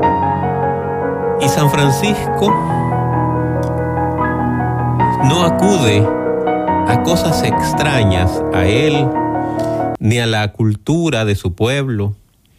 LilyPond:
<<
  \new Staff \with { instrumentName = "Grand piano" } { \time 6/8 \key b \major \tempo 4. = 48 << { ais''8 r2 r8 | b''8 r4. <dis''' gis'''>4 | ais''8 r2 r8 | ais''8 r2 r8 | } \\ { r16 gis''16 fis''16 gis''16 ais'16 b'16 ais'16 gis''16 ais''16 gis''16 fis''16 gis''16 | r16 gis''16 fis''16 gis''16 b'16 cis''16 b'16 gis''16 b''16 gis''16 fis''16 gis''16 | r16 fis''16 e''16 fis''16 ais'16 b'16 ais'16 fis''16 ais''16 fis''16 e''16 fis''16 | r16 fis''16 e''16 fis''16 ais'16 b'16 ais'16 fis''16 ais''16 fis''16 e''16 fis''16 | } >> }
  \new Staff \with { instrumentName = "Grand piano" } { \time 6/8 \key b \major fis,16 cis16 ais16 cis'8 cis'8 cis'16 cis16 ais16 cis16 ais16 | e,16 b,16 b16 dis'8 dis'8 dis'16 b,16 b16 b,16 b16 | b,,16 fis,16 b16 dis'8 dis'8 dis'16 fis,16 b16 fis,16 b16 | dis,16 ais,16 cis'16 dis'8 dis'8 dis'16 ais,16 cis'16 ais,16 cis'16 | }
>>